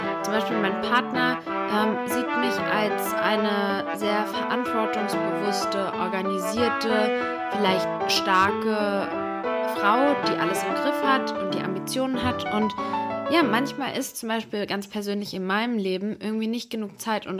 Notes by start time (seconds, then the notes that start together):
0.02 E3 G3 E4 E5
0.19 G3
0.34 G3 G4 A4
0.51 E3 F#3 E4 E5
0.67 A3 A4 D5
0.83 E3 A3 A4 D5
0.98 D3
1.14 E3 E4 E5
1.30 E3
1.46 G3 E4 E5 E6
1.78 A3 B3 B4 B5
1.94 B3
2.10 E4 E5 E6
2.26 D4
2.42 G3 G4 G5
2.58 E3 C#4 E4 E5
2.74 B3
2.90 G3 G4 G5
3.05 A3 E4 E5 E6
3.37 A3 A4 A5
3.69 D4 D5 D6
3.85 E3
4.01 G3 E4 E5 E6
4.33 A3 B3 B4 B5
4.49 B3
4.65 E4 E5 E6
4.81 B3
4.97 G3 G4 G5
5.13 E3 A3 E4 E5
5.30 B3
5.45 G3 G4 G5
5.61 A3 E4 E5 E6
5.93 A3 A4 A5
6.25 D4 D5 D6
6.42 A3
6.57 C#4 E4 E5 E6
6.89 B3 B4 B5
7.21 E4 E5 E6
7.36 B3
7.52 G3 G4 G5
7.68 E3 A3 E4 E5
8.00 G3 G4 G5
8.16 E4 E5 E6
8.48 A3 A4 A5
8.79 D4 D5 D6
8.92 E3 F#3
9.11 G3 E4 E5 E6
9.43 A3 B3 B4 B5
9.75 B3 E4 E5 E6
9.91 B3
10.07 G3 G4 G5
10.22 E3 A3 E4 E5
10.38 A3
10.55 G3 G4 G5
10.70 D4 E4 E5 E6
11.02 A3 A4 A5
11.35 D4 D5 D6
11.50 D3 A3 E4
12.14 E3 G3 D4 B4
12.30 D5
12.46 F#5
12.62 B5
12.78 A2 G3 C#4 C#6
12.93 A5
13.10 E5
13.26 C#5
13.42 D3 A3 E4 B4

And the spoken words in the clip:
zum Beispiel mein Partner ähm, sieht mich als eine sehr verantwortungsbewusste, organisierte, vielleicht starke Frau, die alles im Griff hat und die Ambitionen hat und ja, manchmal ist zum Beispiel ganz persönlich in meinem Leben irgendwie nicht genug Zeit und